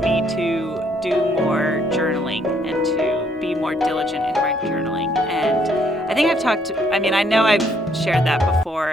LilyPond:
<<
  \new Staff \with { instrumentName = "Felt piano" } { \time 4/4 \key cis \minor \tempo 4 = 111 <a' e''>2 <fis' dis''>8 <e' cis''>4 <dis' b'>8~ | <dis' b'>8 <e' cis''>8 <dis' b'>8 <fis' dis''>4 r8 <b' fis''>4 | <cis'' gis''>4. <a' fis''>8 <gis' e''>8 <fis' dis''>4 <e' cis''>8~ | <e' cis''>8 <fis' dis''>8 <e' cis''>8 <gis' e''>4 r8 <a' fis''>8 <cis'' gis''>8 | }
  \new Staff \with { instrumentName = "Felt piano" } { \clef bass \time 4/4 \key cis \minor <cis fis a>2~ <cis fis a>8 <cis fis a>8 r8 <dis fis b>8~ | <dis fis b>2.~ <dis fis b>8 r8 | r8 <e gis cis'>4. <e gis cis'>8 r4. | r4. <e a cis'>8 r2 | }
  \new DrumStaff \with { instrumentName = "Drums" } \drummode { \time 4/4 r4 r4 r4 r4 | r4 r4 r4 r4 | r4 r4 r4 r4 | r4 r4 sn8 tommh16 tommh16 toml8 tomfh16 tomfh16 | }
>>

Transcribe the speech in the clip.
me to do more journaling and to be more diligent in my journaling and i think i've talked i mean i know i've shared that before